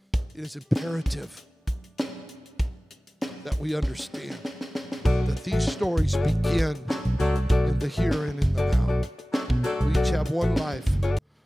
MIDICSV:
0, 0, Header, 1, 7, 480
1, 0, Start_track
1, 0, Key_signature, 2, "minor"
1, 0, Tempo, 612870
1, 107, Time_signature, 4, 2, 24, 8
1, 8761, End_track
2, 0, Start_track
2, 0, Title_t, "Hollow-body jazz guitar"
2, 0, Program_c, 0, 26
2, 3955, Note_on_c, 0, 66, 76
2, 3957, Note_on_c, 0, 69, 85
2, 3965, Note_on_c, 0, 74, 88
2, 4074, Note_off_c, 0, 74, 0
2, 4084, Note_off_c, 0, 69, 0
2, 4100, Note_off_c, 0, 66, 0
2, 4321, Note_on_c, 0, 76, 65
2, 4325, Note_on_c, 0, 69, 68
2, 4332, Note_on_c, 0, 66, 60
2, 4424, Note_off_c, 0, 76, 0
2, 4426, Note_off_c, 0, 69, 0
2, 4429, Note_off_c, 0, 66, 0
2, 4802, Note_on_c, 0, 74, 94
2, 4810, Note_on_c, 0, 69, 80
2, 4815, Note_on_c, 0, 66, 70
2, 4910, Note_off_c, 0, 66, 0
2, 4915, Note_off_c, 0, 69, 0
2, 4920, Note_off_c, 0, 74, 0
2, 5046, Note_on_c, 0, 74, 68
2, 5051, Note_on_c, 0, 69, 64
2, 5057, Note_on_c, 0, 66, 58
2, 5148, Note_off_c, 0, 66, 0
2, 5150, Note_off_c, 0, 69, 0
2, 5154, Note_off_c, 0, 74, 0
2, 5637, Note_on_c, 0, 66, 75
2, 5642, Note_on_c, 0, 69, 69
2, 5650, Note_on_c, 0, 74, 75
2, 5751, Note_off_c, 0, 66, 0
2, 5754, Note_off_c, 0, 69, 0
2, 5755, Note_off_c, 0, 74, 0
2, 5879, Note_on_c, 0, 66, 84
2, 5886, Note_on_c, 0, 69, 96
2, 5893, Note_on_c, 0, 74, 94
2, 5994, Note_off_c, 0, 74, 0
2, 6000, Note_off_c, 0, 69, 0
2, 6022, Note_off_c, 0, 66, 0
2, 6245, Note_on_c, 0, 76, 62
2, 6251, Note_on_c, 0, 69, 55
2, 6255, Note_on_c, 0, 66, 52
2, 6346, Note_off_c, 0, 76, 0
2, 6348, Note_off_c, 0, 69, 0
2, 6350, Note_off_c, 0, 66, 0
2, 6717, Note_on_c, 0, 74, 100
2, 6726, Note_on_c, 0, 69, 75
2, 6732, Note_on_c, 0, 66, 66
2, 6824, Note_off_c, 0, 66, 0
2, 6830, Note_off_c, 0, 69, 0
2, 6833, Note_off_c, 0, 74, 0
2, 6956, Note_on_c, 0, 74, 71
2, 6965, Note_on_c, 0, 69, 68
2, 6971, Note_on_c, 0, 66, 58
2, 7063, Note_off_c, 0, 66, 0
2, 7066, Note_off_c, 0, 69, 0
2, 7072, Note_off_c, 0, 74, 0
2, 7554, Note_on_c, 0, 66, 63
2, 7563, Note_on_c, 0, 69, 61
2, 7568, Note_on_c, 0, 74, 75
2, 7669, Note_off_c, 0, 66, 0
2, 7673, Note_off_c, 0, 69, 0
2, 7676, Note_off_c, 0, 74, 0
2, 7795, Note_on_c, 0, 66, 89
2, 7802, Note_on_c, 0, 69, 94
2, 7805, Note_on_c, 0, 74, 86
2, 7910, Note_off_c, 0, 74, 0
2, 7919, Note_off_c, 0, 69, 0
2, 7939, Note_off_c, 0, 66, 0
2, 8160, Note_on_c, 0, 76, 58
2, 8167, Note_on_c, 0, 69, 49
2, 8174, Note_on_c, 0, 66, 51
2, 8262, Note_off_c, 0, 76, 0
2, 8266, Note_off_c, 0, 69, 0
2, 8267, Note_off_c, 0, 66, 0
2, 8637, Note_on_c, 0, 74, 86
2, 8645, Note_on_c, 0, 69, 69
2, 8649, Note_on_c, 0, 66, 77
2, 8740, Note_off_c, 0, 66, 0
2, 8746, Note_off_c, 0, 69, 0
2, 8750, Note_off_c, 0, 74, 0
2, 8761, End_track
3, 0, Start_track
3, 0, Title_t, "Horn section"
3, 0, Program_c, 1, 61
3, 5390, Note_on_c, 1, 54, 78
3, 5390, Note_on_c, 1, 57, 86
3, 5390, Note_on_c, 1, 69, 93
3, 5392, Note_on_c, 1, 62, 80
3, 5472, Note_off_c, 1, 54, 0
3, 5472, Note_off_c, 1, 57, 0
3, 5472, Note_off_c, 1, 69, 0
3, 5474, Note_off_c, 1, 62, 0
3, 5628, Note_on_c, 1, 62, 98
3, 5629, Note_on_c, 1, 54, 97
3, 5630, Note_on_c, 1, 57, 92
3, 5630, Note_on_c, 1, 69, 100
3, 5783, Note_off_c, 1, 54, 0
3, 5783, Note_off_c, 1, 62, 0
3, 5784, Note_off_c, 1, 57, 0
3, 5784, Note_off_c, 1, 69, 0
3, 7304, Note_on_c, 1, 62, 93
3, 7305, Note_on_c, 1, 54, 82
3, 7305, Note_on_c, 1, 57, 89
3, 7305, Note_on_c, 1, 69, 97
3, 7388, Note_off_c, 1, 54, 0
3, 7388, Note_off_c, 1, 57, 0
3, 7388, Note_off_c, 1, 62, 0
3, 7388, Note_off_c, 1, 69, 0
3, 7544, Note_on_c, 1, 57, 97
3, 7544, Note_on_c, 1, 69, 105
3, 7546, Note_on_c, 1, 54, 89
3, 7548, Note_on_c, 1, 62, 94
3, 7700, Note_off_c, 1, 57, 0
3, 7700, Note_off_c, 1, 69, 0
3, 7701, Note_off_c, 1, 54, 0
3, 7702, Note_off_c, 1, 62, 0
3, 8761, End_track
4, 0, Start_track
4, 0, Title_t, "Fingered electric bass"
4, 0, Program_c, 2, 33
4, 3961, Note_on_c, 2, 35, 92
4, 4173, Note_off_c, 2, 35, 0
4, 4327, Note_on_c, 2, 33, 85
4, 4425, Note_off_c, 2, 33, 0
4, 4681, Note_on_c, 2, 30, 85
4, 4892, Note_off_c, 2, 30, 0
4, 4918, Note_on_c, 2, 33, 87
4, 5131, Note_off_c, 2, 33, 0
4, 5524, Note_on_c, 2, 35, 89
4, 5624, Note_off_c, 2, 35, 0
4, 5636, Note_on_c, 2, 37, 91
4, 5765, Note_off_c, 2, 37, 0
4, 5765, Note_on_c, 2, 36, 92
4, 5864, Note_off_c, 2, 36, 0
4, 5877, Note_on_c, 2, 35, 97
4, 6090, Note_off_c, 2, 35, 0
4, 6247, Note_on_c, 2, 33, 97
4, 6345, Note_off_c, 2, 33, 0
4, 6593, Note_on_c, 2, 30, 81
4, 6808, Note_off_c, 2, 30, 0
4, 6838, Note_on_c, 2, 35, 90
4, 7050, Note_off_c, 2, 35, 0
4, 7439, Note_on_c, 2, 47, 102
4, 7540, Note_off_c, 2, 47, 0
4, 7679, Note_on_c, 2, 36, 102
4, 7793, Note_off_c, 2, 36, 0
4, 7793, Note_on_c, 2, 35, 95
4, 8007, Note_off_c, 2, 35, 0
4, 8162, Note_on_c, 2, 33, 89
4, 8262, Note_off_c, 2, 33, 0
4, 8512, Note_on_c, 2, 30, 89
4, 8752, Note_off_c, 2, 30, 0
4, 8761, End_track
5, 0, Start_track
5, 0, Title_t, "Muted fingered electric bass strokes"
5, 4569, Note_on_c, 9, 29, 43
5, 4648, Note_off_c, 9, 29, 0
5, 6484, Note_on_c, 9, 29, 40
5, 6563, Note_off_c, 9, 29, 0
5, 8401, Note_on_c, 9, 29, 43
5, 8480, Note_off_c, 9, 29, 0
5, 8761, End_track
6, 0, Start_track
6, 0, Title_t, "Muted hollow-body jazz guitar strokes"
6, 4084, Note_on_c, 9, 29, 35
6, 4162, Note_off_c, 9, 29, 0
6, 4199, Note_on_c, 9, 29, 38
6, 4278, Note_off_c, 9, 29, 0
6, 4438, Note_on_c, 9, 29, 45
6, 4516, Note_off_c, 9, 29, 0
6, 4565, Note_on_c, 9, 29, 41
6, 4643, Note_off_c, 9, 29, 0
6, 4919, Note_on_c, 9, 29, 43
6, 4997, Note_off_c, 9, 29, 0
6, 5157, Note_on_c, 9, 29, 38
6, 5236, Note_off_c, 9, 29, 0
6, 5283, Note_on_c, 9, 29, 39
6, 5361, Note_off_c, 9, 29, 0
6, 5398, Note_on_c, 9, 29, 37
6, 5476, Note_off_c, 9, 29, 0
6, 5764, Note_on_c, 9, 29, 44
6, 5843, Note_off_c, 9, 29, 0
6, 6004, Note_on_c, 9, 29, 51
6, 6082, Note_off_c, 9, 29, 0
6, 6116, Note_on_c, 9, 29, 45
6, 6194, Note_off_c, 9, 29, 0
6, 6362, Note_on_c, 9, 29, 42
6, 6440, Note_off_c, 9, 29, 0
6, 6483, Note_on_c, 9, 29, 47
6, 6561, Note_off_c, 9, 29, 0
6, 6834, Note_on_c, 9, 29, 36
6, 6912, Note_off_c, 9, 29, 0
6, 7072, Note_on_c, 9, 29, 38
6, 7150, Note_off_c, 9, 29, 0
6, 7194, Note_on_c, 9, 29, 46
6, 7272, Note_off_c, 9, 29, 0
6, 7316, Note_on_c, 9, 29, 35
6, 7395, Note_off_c, 9, 29, 0
6, 7688, Note_on_c, 9, 29, 40
6, 7767, Note_off_c, 9, 29, 0
6, 7919, Note_on_c, 9, 29, 44
6, 7998, Note_off_c, 9, 29, 0
6, 8031, Note_on_c, 9, 29, 50
6, 8109, Note_off_c, 9, 29, 0
6, 8276, Note_on_c, 9, 29, 49
6, 8355, Note_off_c, 9, 29, 0
6, 8400, Note_on_c, 9, 29, 46
6, 8478, Note_off_c, 9, 29, 0
6, 8761, End_track
7, 0, Start_track
7, 0, Title_t, "Drums"
7, 107, Note_on_c, 9, 36, 104
7, 107, Note_on_c, 9, 42, 78
7, 186, Note_off_c, 9, 36, 0
7, 186, Note_off_c, 9, 42, 0
7, 234, Note_on_c, 9, 42, 28
7, 313, Note_off_c, 9, 42, 0
7, 350, Note_on_c, 9, 42, 76
7, 429, Note_off_c, 9, 42, 0
7, 477, Note_on_c, 9, 42, 47
7, 555, Note_off_c, 9, 42, 0
7, 590, Note_on_c, 9, 42, 74
7, 593, Note_on_c, 9, 38, 88
7, 668, Note_off_c, 9, 42, 0
7, 672, Note_off_c, 9, 38, 0
7, 830, Note_on_c, 9, 36, 79
7, 834, Note_on_c, 9, 42, 64
7, 841, Note_on_c, 9, 38, 29
7, 909, Note_off_c, 9, 36, 0
7, 912, Note_off_c, 9, 42, 0
7, 919, Note_off_c, 9, 38, 0
7, 961, Note_on_c, 9, 42, 54
7, 1039, Note_off_c, 9, 42, 0
7, 1073, Note_on_c, 9, 42, 85
7, 1152, Note_off_c, 9, 42, 0
7, 1311, Note_on_c, 9, 42, 67
7, 1312, Note_on_c, 9, 36, 72
7, 1389, Note_off_c, 9, 42, 0
7, 1390, Note_off_c, 9, 36, 0
7, 1442, Note_on_c, 9, 42, 46
7, 1520, Note_off_c, 9, 42, 0
7, 1554, Note_on_c, 9, 42, 77
7, 1562, Note_on_c, 9, 38, 107
7, 1632, Note_off_c, 9, 42, 0
7, 1640, Note_off_c, 9, 38, 0
7, 1794, Note_on_c, 9, 42, 62
7, 1872, Note_off_c, 9, 42, 0
7, 1925, Note_on_c, 9, 42, 50
7, 2003, Note_off_c, 9, 42, 0
7, 2032, Note_on_c, 9, 36, 95
7, 2034, Note_on_c, 9, 42, 75
7, 2111, Note_off_c, 9, 36, 0
7, 2112, Note_off_c, 9, 42, 0
7, 2277, Note_on_c, 9, 42, 84
7, 2355, Note_off_c, 9, 42, 0
7, 2406, Note_on_c, 9, 42, 47
7, 2485, Note_off_c, 9, 42, 0
7, 2518, Note_on_c, 9, 42, 73
7, 2521, Note_on_c, 9, 38, 100
7, 2596, Note_off_c, 9, 42, 0
7, 2600, Note_off_c, 9, 38, 0
7, 2756, Note_on_c, 9, 36, 71
7, 2756, Note_on_c, 9, 42, 66
7, 2834, Note_off_c, 9, 36, 0
7, 2835, Note_off_c, 9, 42, 0
7, 2889, Note_on_c, 9, 42, 54
7, 2967, Note_off_c, 9, 42, 0
7, 2996, Note_on_c, 9, 36, 75
7, 3001, Note_on_c, 9, 38, 50
7, 3074, Note_off_c, 9, 36, 0
7, 3080, Note_off_c, 9, 38, 0
7, 3128, Note_on_c, 9, 38, 46
7, 3206, Note_off_c, 9, 38, 0
7, 3241, Note_on_c, 9, 38, 62
7, 3319, Note_off_c, 9, 38, 0
7, 3370, Note_on_c, 9, 38, 56
7, 3448, Note_off_c, 9, 38, 0
7, 3484, Note_on_c, 9, 38, 75
7, 3562, Note_off_c, 9, 38, 0
7, 3610, Note_on_c, 9, 38, 68
7, 3688, Note_off_c, 9, 38, 0
7, 3722, Note_on_c, 9, 38, 87
7, 3800, Note_off_c, 9, 38, 0
7, 3852, Note_on_c, 9, 38, 75
7, 3930, Note_off_c, 9, 38, 0
7, 3959, Note_on_c, 9, 36, 98
7, 3961, Note_on_c, 9, 49, 90
7, 4037, Note_off_c, 9, 36, 0
7, 4039, Note_off_c, 9, 49, 0
7, 4203, Note_on_c, 9, 42, 84
7, 4282, Note_off_c, 9, 42, 0
7, 4328, Note_on_c, 9, 42, 52
7, 4406, Note_off_c, 9, 42, 0
7, 4444, Note_on_c, 9, 38, 95
7, 4522, Note_off_c, 9, 38, 0
7, 4569, Note_on_c, 9, 42, 32
7, 4647, Note_off_c, 9, 42, 0
7, 4679, Note_on_c, 9, 36, 79
7, 4680, Note_on_c, 9, 42, 70
7, 4757, Note_off_c, 9, 36, 0
7, 4758, Note_off_c, 9, 42, 0
7, 4807, Note_on_c, 9, 42, 59
7, 4885, Note_off_c, 9, 42, 0
7, 4921, Note_on_c, 9, 42, 82
7, 4999, Note_off_c, 9, 42, 0
7, 5158, Note_on_c, 9, 42, 80
7, 5160, Note_on_c, 9, 36, 77
7, 5236, Note_off_c, 9, 42, 0
7, 5238, Note_off_c, 9, 36, 0
7, 5288, Note_on_c, 9, 42, 46
7, 5366, Note_off_c, 9, 42, 0
7, 5407, Note_on_c, 9, 38, 110
7, 5485, Note_off_c, 9, 38, 0
7, 5522, Note_on_c, 9, 42, 36
7, 5601, Note_off_c, 9, 42, 0
7, 5639, Note_on_c, 9, 42, 70
7, 5717, Note_off_c, 9, 42, 0
7, 5763, Note_on_c, 9, 42, 52
7, 5841, Note_off_c, 9, 42, 0
7, 5870, Note_on_c, 9, 42, 86
7, 5874, Note_on_c, 9, 36, 109
7, 5948, Note_off_c, 9, 42, 0
7, 5953, Note_off_c, 9, 36, 0
7, 6114, Note_on_c, 9, 42, 83
7, 6192, Note_off_c, 9, 42, 0
7, 6238, Note_on_c, 9, 42, 51
7, 6316, Note_off_c, 9, 42, 0
7, 6353, Note_on_c, 9, 38, 88
7, 6431, Note_off_c, 9, 38, 0
7, 6594, Note_on_c, 9, 36, 81
7, 6594, Note_on_c, 9, 42, 65
7, 6602, Note_on_c, 9, 38, 34
7, 6672, Note_off_c, 9, 36, 0
7, 6673, Note_off_c, 9, 42, 0
7, 6680, Note_off_c, 9, 38, 0
7, 6717, Note_on_c, 9, 42, 57
7, 6796, Note_off_c, 9, 42, 0
7, 6834, Note_on_c, 9, 36, 88
7, 6834, Note_on_c, 9, 42, 87
7, 6912, Note_off_c, 9, 36, 0
7, 6912, Note_off_c, 9, 42, 0
7, 7072, Note_on_c, 9, 42, 81
7, 7150, Note_off_c, 9, 42, 0
7, 7197, Note_on_c, 9, 42, 50
7, 7276, Note_off_c, 9, 42, 0
7, 7313, Note_on_c, 9, 38, 110
7, 7392, Note_off_c, 9, 38, 0
7, 7440, Note_on_c, 9, 36, 100
7, 7518, Note_off_c, 9, 36, 0
7, 7551, Note_on_c, 9, 42, 67
7, 7630, Note_off_c, 9, 42, 0
7, 7682, Note_on_c, 9, 42, 49
7, 7760, Note_off_c, 9, 42, 0
7, 7789, Note_on_c, 9, 42, 95
7, 7792, Note_on_c, 9, 36, 112
7, 7867, Note_off_c, 9, 42, 0
7, 7871, Note_off_c, 9, 36, 0
7, 8033, Note_on_c, 9, 42, 90
7, 8111, Note_off_c, 9, 42, 0
7, 8155, Note_on_c, 9, 42, 55
7, 8233, Note_off_c, 9, 42, 0
7, 8272, Note_on_c, 9, 38, 102
7, 8350, Note_off_c, 9, 38, 0
7, 8395, Note_on_c, 9, 42, 35
7, 8473, Note_off_c, 9, 42, 0
7, 8508, Note_on_c, 9, 42, 61
7, 8511, Note_on_c, 9, 36, 81
7, 8516, Note_on_c, 9, 38, 32
7, 8587, Note_off_c, 9, 42, 0
7, 8589, Note_off_c, 9, 36, 0
7, 8594, Note_off_c, 9, 38, 0
7, 8636, Note_on_c, 9, 42, 58
7, 8714, Note_off_c, 9, 42, 0
7, 8761, End_track
0, 0, End_of_file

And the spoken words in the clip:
it is imperative that we understand that these stories begin in the here and in the now. We each have one life,